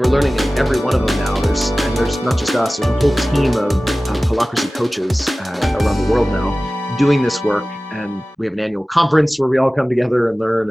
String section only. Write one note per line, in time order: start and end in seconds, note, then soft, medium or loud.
0.04 2.63 G3 medium
0.04 4.19 F#5 medium
0.04 4.19 B5 medium
0.04 4.19 D6 medium
2.66 4.21 A4 medium
5.62 8.35 F#3 medium
5.62 8.35 D5 medium
5.62 8.35 G5 medium
5.62 8.35 B5 loud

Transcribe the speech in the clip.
We're learning in every one of them now. There's and there's not just us there's a whole team of, of holacracy coaches uh, around the world now doing this work. And we have an annual conference where we all come together and learn.